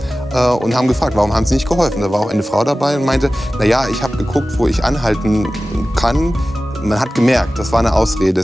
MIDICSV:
0, 0, Header, 1, 6, 480
1, 0, Start_track
1, 0, Tempo, 402685
1, 1808, Time_signature, 4, 2, 24, 8
1, 9847, End_track
2, 0, Start_track
2, 0, Title_t, "Synth pluck"
2, 0, Program_c, 0, 84
2, 126, Note_on_c, 0, 75, 90
2, 335, Note_off_c, 0, 75, 0
2, 371, Note_on_c, 0, 76, 91
2, 715, Note_off_c, 0, 76, 0
2, 732, Note_on_c, 0, 71, 83
2, 832, Note_off_c, 0, 71, 0
2, 849, Note_on_c, 0, 73, 78
2, 1057, Note_off_c, 0, 73, 0
2, 1090, Note_on_c, 0, 75, 84
2, 1298, Note_off_c, 0, 75, 0
2, 1325, Note_on_c, 0, 76, 79
2, 1778, Note_off_c, 0, 76, 0
2, 1809, Note_on_c, 0, 75, 96
2, 2017, Note_off_c, 0, 75, 0
2, 2054, Note_on_c, 0, 73, 88
2, 2260, Note_off_c, 0, 73, 0
2, 2284, Note_on_c, 0, 71, 85
2, 2632, Note_off_c, 0, 71, 0
2, 2654, Note_on_c, 0, 70, 75
2, 2753, Note_off_c, 0, 70, 0
2, 2774, Note_on_c, 0, 73, 91
2, 2980, Note_off_c, 0, 73, 0
2, 3009, Note_on_c, 0, 75, 91
2, 3217, Note_off_c, 0, 75, 0
2, 3249, Note_on_c, 0, 75, 79
2, 3457, Note_off_c, 0, 75, 0
2, 3485, Note_on_c, 0, 73, 86
2, 3695, Note_off_c, 0, 73, 0
2, 3726, Note_on_c, 0, 83, 102
2, 3935, Note_off_c, 0, 83, 0
2, 3973, Note_on_c, 0, 85, 91
2, 4179, Note_off_c, 0, 85, 0
2, 4211, Note_on_c, 0, 87, 89
2, 4555, Note_off_c, 0, 87, 0
2, 4581, Note_on_c, 0, 85, 89
2, 4677, Note_off_c, 0, 85, 0
2, 4690, Note_on_c, 0, 87, 84
2, 4898, Note_off_c, 0, 87, 0
2, 4924, Note_on_c, 0, 88, 88
2, 5134, Note_off_c, 0, 88, 0
2, 5166, Note_on_c, 0, 90, 87
2, 5619, Note_off_c, 0, 90, 0
2, 5647, Note_on_c, 0, 88, 87
2, 5856, Note_off_c, 0, 88, 0
2, 5894, Note_on_c, 0, 87, 76
2, 6100, Note_off_c, 0, 87, 0
2, 6133, Note_on_c, 0, 85, 88
2, 6476, Note_off_c, 0, 85, 0
2, 6494, Note_on_c, 0, 83, 93
2, 6593, Note_off_c, 0, 83, 0
2, 6851, Note_on_c, 0, 85, 83
2, 7058, Note_off_c, 0, 85, 0
2, 7083, Note_on_c, 0, 85, 89
2, 7294, Note_off_c, 0, 85, 0
2, 7331, Note_on_c, 0, 83, 91
2, 7538, Note_off_c, 0, 83, 0
2, 7569, Note_on_c, 0, 85, 93
2, 7777, Note_off_c, 0, 85, 0
2, 7804, Note_on_c, 0, 87, 91
2, 8015, Note_off_c, 0, 87, 0
2, 8051, Note_on_c, 0, 88, 89
2, 8395, Note_off_c, 0, 88, 0
2, 8412, Note_on_c, 0, 83, 86
2, 8512, Note_off_c, 0, 83, 0
2, 8528, Note_on_c, 0, 85, 81
2, 8736, Note_off_c, 0, 85, 0
2, 8769, Note_on_c, 0, 87, 83
2, 8977, Note_off_c, 0, 87, 0
2, 9005, Note_on_c, 0, 88, 82
2, 9458, Note_off_c, 0, 88, 0
2, 9489, Note_on_c, 0, 87, 96
2, 9697, Note_off_c, 0, 87, 0
2, 9733, Note_on_c, 0, 85, 89
2, 9847, Note_off_c, 0, 85, 0
2, 9847, End_track
3, 0, Start_track
3, 0, Title_t, "Grand piano"
3, 0, Program_c, 1, 0
3, 0, Note_on_c, 1, 49, 88
3, 87, Control_c, 1, 64, 127
3, 127, Note_off_c, 1, 49, 0
3, 127, Note_on_c, 1, 49, 80
3, 368, Note_on_c, 1, 61, 89
3, 831, Note_off_c, 1, 49, 0
3, 849, Note_on_c, 1, 49, 94
3, 1069, Note_off_c, 1, 49, 0
3, 1087, Note_on_c, 1, 49, 79
3, 1327, Note_on_c, 1, 52, 88
3, 1548, Note_off_c, 1, 49, 0
3, 1566, Note_on_c, 1, 49, 77
3, 1568, Note_off_c, 1, 61, 0
3, 1807, Note_on_c, 1, 51, 88
3, 1808, Note_off_c, 1, 49, 0
3, 1808, Note_off_c, 1, 52, 0
3, 1825, Control_c, 1, 64, 0
3, 1998, Control_c, 1, 64, 127
3, 2032, Note_off_c, 1, 51, 0
3, 2050, Note_on_c, 1, 51, 77
3, 2289, Note_on_c, 1, 61, 91
3, 2752, Note_off_c, 1, 51, 0
3, 2770, Note_on_c, 1, 51, 86
3, 2992, Note_off_c, 1, 51, 0
3, 3010, Note_on_c, 1, 51, 79
3, 3248, Note_on_c, 1, 54, 84
3, 3469, Note_off_c, 1, 51, 0
3, 3487, Note_on_c, 1, 51, 80
3, 3489, Note_off_c, 1, 61, 0
3, 3728, Note_off_c, 1, 51, 0
3, 3728, Note_off_c, 1, 54, 0
3, 3729, Note_on_c, 1, 47, 99
3, 3745, Control_c, 1, 64, 0
3, 3940, Control_c, 1, 64, 127
3, 3951, Note_off_c, 1, 47, 0
3, 3969, Note_on_c, 1, 47, 79
3, 4208, Note_on_c, 1, 59, 90
3, 4668, Note_off_c, 1, 47, 0
3, 4685, Note_on_c, 1, 47, 90
3, 4909, Note_off_c, 1, 47, 0
3, 4927, Note_on_c, 1, 47, 76
3, 5169, Note_on_c, 1, 51, 89
3, 5390, Note_off_c, 1, 47, 0
3, 5408, Note_off_c, 1, 59, 0
3, 5408, Note_on_c, 1, 47, 81
3, 5648, Note_off_c, 1, 47, 0
3, 5649, Note_off_c, 1, 51, 0
3, 5649, Note_on_c, 1, 40, 107
3, 5663, Control_c, 1, 64, 0
3, 5869, Note_off_c, 1, 40, 0
3, 5872, Control_c, 1, 64, 127
3, 5887, Note_on_c, 1, 40, 81
3, 6130, Note_on_c, 1, 56, 94
3, 6589, Note_off_c, 1, 40, 0
3, 6607, Note_on_c, 1, 40, 87
3, 6824, Note_off_c, 1, 40, 0
3, 6842, Note_on_c, 1, 40, 82
3, 7088, Note_on_c, 1, 47, 83
3, 7313, Note_off_c, 1, 40, 0
3, 7330, Note_off_c, 1, 56, 0
3, 7331, Note_on_c, 1, 40, 81
3, 7567, Note_on_c, 1, 49, 91
3, 7569, Note_off_c, 1, 47, 0
3, 7570, Note_off_c, 1, 40, 0
3, 7583, Control_c, 1, 64, 0
3, 7789, Note_off_c, 1, 49, 0
3, 7795, Control_c, 1, 64, 127
3, 7807, Note_on_c, 1, 49, 83
3, 8048, Note_on_c, 1, 61, 88
3, 8511, Note_off_c, 1, 49, 0
3, 8529, Note_on_c, 1, 49, 93
3, 8750, Note_off_c, 1, 49, 0
3, 8767, Note_on_c, 1, 49, 83
3, 9007, Note_on_c, 1, 52, 93
3, 9228, Note_off_c, 1, 49, 0
3, 9245, Note_on_c, 1, 49, 82
3, 9248, Note_off_c, 1, 61, 0
3, 9487, Note_off_c, 1, 49, 0
3, 9487, Note_on_c, 1, 51, 92
3, 9488, Note_off_c, 1, 52, 0
3, 9505, Control_c, 1, 64, 0
3, 9712, Note_off_c, 1, 51, 0
3, 9730, Note_on_c, 1, 51, 76
3, 9739, Control_c, 1, 64, 127
3, 9847, Note_off_c, 1, 51, 0
3, 9847, End_track
4, 0, Start_track
4, 0, Title_t, "808-style bass"
4, 0, Program_c, 2, 38
4, 0, Note_on_c, 2, 37, 116
4, 580, Note_off_c, 2, 37, 0
4, 1089, Note_on_c, 2, 37, 103
4, 1550, Note_off_c, 2, 37, 0
4, 1569, Note_on_c, 2, 37, 106
4, 1691, Note_off_c, 2, 37, 0
4, 1696, Note_on_c, 2, 37, 98
4, 1801, Note_off_c, 2, 37, 0
4, 1809, Note_on_c, 2, 27, 114
4, 2392, Note_off_c, 2, 27, 0
4, 3729, Note_on_c, 2, 35, 111
4, 4209, Note_on_c, 2, 47, 98
4, 4227, Note_off_c, 2, 35, 0
4, 4437, Note_off_c, 2, 47, 0
4, 4930, Note_on_c, 2, 42, 108
4, 5296, Note_on_c, 2, 39, 102
4, 5314, Note_off_c, 2, 42, 0
4, 5403, Note_off_c, 2, 39, 0
4, 5409, Note_on_c, 2, 35, 108
4, 5531, Note_off_c, 2, 35, 0
4, 5536, Note_on_c, 2, 35, 102
4, 5642, Note_off_c, 2, 35, 0
4, 5649, Note_on_c, 2, 28, 109
4, 6256, Note_on_c, 2, 35, 104
4, 6274, Note_off_c, 2, 28, 0
4, 6552, Note_on_c, 2, 28, 104
4, 6570, Note_off_c, 2, 35, 0
4, 6834, Note_off_c, 2, 28, 0
4, 6850, Note_on_c, 2, 28, 105
4, 7080, Note_off_c, 2, 28, 0
4, 7089, Note_on_c, 2, 27, 107
4, 7319, Note_off_c, 2, 27, 0
4, 7329, Note_on_c, 2, 28, 112
4, 7559, Note_off_c, 2, 28, 0
4, 7569, Note_on_c, 2, 37, 116
4, 8260, Note_off_c, 2, 37, 0
4, 8770, Note_on_c, 2, 37, 108
4, 9230, Note_off_c, 2, 37, 0
4, 9249, Note_on_c, 2, 37, 109
4, 9371, Note_off_c, 2, 37, 0
4, 9376, Note_on_c, 2, 37, 99
4, 9482, Note_off_c, 2, 37, 0
4, 9489, Note_on_c, 2, 27, 115
4, 9847, Note_off_c, 2, 27, 0
4, 9847, End_track
5, 0, Start_track
5, 0, Title_t, "Impact"
5, 0, Program_c, 3, 103
5, 3728, Note_on_c, 3, 60, 87
5, 5649, Note_off_c, 3, 60, 0
5, 9847, End_track
6, 0, Start_track
6, 0, Title_t, "Drums"
6, 133, Note_on_c, 9, 42, 69
6, 252, Note_off_c, 9, 42, 0
6, 367, Note_on_c, 9, 42, 93
6, 486, Note_off_c, 9, 42, 0
6, 612, Note_on_c, 9, 42, 72
6, 731, Note_off_c, 9, 42, 0
6, 734, Note_on_c, 9, 37, 94
6, 848, Note_on_c, 9, 26, 98
6, 848, Note_on_c, 9, 42, 62
6, 849, Note_on_c, 9, 38, 119
6, 854, Note_off_c, 9, 37, 0
6, 967, Note_off_c, 9, 26, 0
6, 967, Note_off_c, 9, 42, 0
6, 968, Note_off_c, 9, 38, 0
6, 976, Note_on_c, 9, 42, 60
6, 1088, Note_off_c, 9, 42, 0
6, 1088, Note_on_c, 9, 42, 72
6, 1089, Note_on_c, 9, 36, 91
6, 1207, Note_off_c, 9, 42, 0
6, 1209, Note_off_c, 9, 36, 0
6, 1328, Note_on_c, 9, 42, 75
6, 1448, Note_off_c, 9, 42, 0
6, 1569, Note_on_c, 9, 36, 89
6, 1569, Note_on_c, 9, 42, 76
6, 1688, Note_off_c, 9, 36, 0
6, 1688, Note_off_c, 9, 42, 0
6, 1696, Note_on_c, 9, 36, 91
6, 1808, Note_on_c, 9, 42, 78
6, 1809, Note_off_c, 9, 36, 0
6, 1809, Note_on_c, 9, 36, 117
6, 1927, Note_off_c, 9, 42, 0
6, 1928, Note_off_c, 9, 36, 0
6, 2052, Note_on_c, 9, 42, 69
6, 2171, Note_off_c, 9, 42, 0
6, 2287, Note_on_c, 9, 42, 90
6, 2288, Note_on_c, 9, 37, 64
6, 2406, Note_off_c, 9, 42, 0
6, 2408, Note_off_c, 9, 37, 0
6, 2532, Note_on_c, 9, 46, 55
6, 2652, Note_off_c, 9, 46, 0
6, 2655, Note_on_c, 9, 37, 93
6, 2774, Note_off_c, 9, 37, 0
6, 3728, Note_on_c, 9, 42, 83
6, 3729, Note_on_c, 9, 36, 120
6, 3847, Note_off_c, 9, 42, 0
6, 3848, Note_off_c, 9, 36, 0
6, 3973, Note_on_c, 9, 42, 70
6, 4092, Note_off_c, 9, 42, 0
6, 4207, Note_on_c, 9, 42, 93
6, 4326, Note_off_c, 9, 42, 0
6, 4452, Note_on_c, 9, 42, 76
6, 4571, Note_off_c, 9, 42, 0
6, 4574, Note_on_c, 9, 37, 96
6, 4688, Note_on_c, 9, 26, 98
6, 4688, Note_on_c, 9, 42, 61
6, 4689, Note_on_c, 9, 38, 120
6, 4694, Note_off_c, 9, 37, 0
6, 4807, Note_off_c, 9, 26, 0
6, 4808, Note_off_c, 9, 42, 0
6, 4809, Note_off_c, 9, 38, 0
6, 4816, Note_on_c, 9, 42, 65
6, 4929, Note_off_c, 9, 42, 0
6, 4929, Note_on_c, 9, 42, 78
6, 4930, Note_on_c, 9, 36, 94
6, 5048, Note_off_c, 9, 42, 0
6, 5049, Note_off_c, 9, 36, 0
6, 5169, Note_on_c, 9, 42, 76
6, 5288, Note_off_c, 9, 42, 0
6, 5409, Note_on_c, 9, 36, 90
6, 5410, Note_on_c, 9, 42, 79
6, 5528, Note_off_c, 9, 36, 0
6, 5529, Note_off_c, 9, 42, 0
6, 5536, Note_on_c, 9, 36, 89
6, 5648, Note_on_c, 9, 42, 81
6, 5649, Note_off_c, 9, 36, 0
6, 5649, Note_on_c, 9, 36, 120
6, 5768, Note_off_c, 9, 36, 0
6, 5768, Note_off_c, 9, 42, 0
6, 5893, Note_on_c, 9, 42, 72
6, 6012, Note_off_c, 9, 42, 0
6, 6127, Note_on_c, 9, 42, 96
6, 6247, Note_off_c, 9, 42, 0
6, 6373, Note_on_c, 9, 42, 73
6, 6492, Note_off_c, 9, 42, 0
6, 6495, Note_on_c, 9, 37, 101
6, 6609, Note_on_c, 9, 26, 98
6, 6610, Note_on_c, 9, 38, 117
6, 6611, Note_on_c, 9, 42, 75
6, 6614, Note_off_c, 9, 37, 0
6, 6728, Note_off_c, 9, 26, 0
6, 6729, Note_off_c, 9, 38, 0
6, 6730, Note_off_c, 9, 42, 0
6, 6849, Note_on_c, 9, 42, 77
6, 6850, Note_on_c, 9, 36, 92
6, 6968, Note_off_c, 9, 42, 0
6, 6969, Note_off_c, 9, 36, 0
6, 7089, Note_on_c, 9, 36, 98
6, 7090, Note_on_c, 9, 42, 80
6, 7209, Note_off_c, 9, 36, 0
6, 7209, Note_off_c, 9, 42, 0
6, 7329, Note_on_c, 9, 36, 87
6, 7330, Note_on_c, 9, 42, 79
6, 7448, Note_off_c, 9, 36, 0
6, 7449, Note_off_c, 9, 42, 0
6, 7456, Note_on_c, 9, 42, 45
6, 7568, Note_off_c, 9, 42, 0
6, 7568, Note_on_c, 9, 42, 82
6, 7569, Note_on_c, 9, 36, 125
6, 7688, Note_off_c, 9, 36, 0
6, 7688, Note_off_c, 9, 42, 0
6, 7813, Note_on_c, 9, 42, 71
6, 7932, Note_off_c, 9, 42, 0
6, 8047, Note_on_c, 9, 42, 92
6, 8167, Note_off_c, 9, 42, 0
6, 8293, Note_on_c, 9, 42, 73
6, 8412, Note_off_c, 9, 42, 0
6, 8415, Note_on_c, 9, 37, 98
6, 8528, Note_on_c, 9, 26, 100
6, 8528, Note_on_c, 9, 42, 64
6, 8529, Note_on_c, 9, 38, 121
6, 8534, Note_off_c, 9, 37, 0
6, 8647, Note_off_c, 9, 26, 0
6, 8648, Note_off_c, 9, 42, 0
6, 8649, Note_off_c, 9, 38, 0
6, 8656, Note_on_c, 9, 42, 62
6, 8768, Note_off_c, 9, 42, 0
6, 8768, Note_on_c, 9, 42, 75
6, 8770, Note_on_c, 9, 36, 92
6, 8887, Note_off_c, 9, 42, 0
6, 8889, Note_off_c, 9, 36, 0
6, 9009, Note_on_c, 9, 42, 77
6, 9128, Note_off_c, 9, 42, 0
6, 9249, Note_on_c, 9, 36, 86
6, 9249, Note_on_c, 9, 42, 76
6, 9368, Note_off_c, 9, 36, 0
6, 9368, Note_off_c, 9, 42, 0
6, 9376, Note_on_c, 9, 36, 93
6, 9488, Note_on_c, 9, 42, 81
6, 9489, Note_off_c, 9, 36, 0
6, 9489, Note_on_c, 9, 36, 123
6, 9607, Note_off_c, 9, 42, 0
6, 9608, Note_off_c, 9, 36, 0
6, 9732, Note_on_c, 9, 42, 72
6, 9847, Note_off_c, 9, 42, 0
6, 9847, End_track
0, 0, End_of_file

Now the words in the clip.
äh, Und haben gefragt, warum haben sie nicht geholfen? Da war auch eine Frau dabei und meinte, na ich habe geguckt, wo ich anhalten kann. Man hat gemerkt, das war eine Ausrede.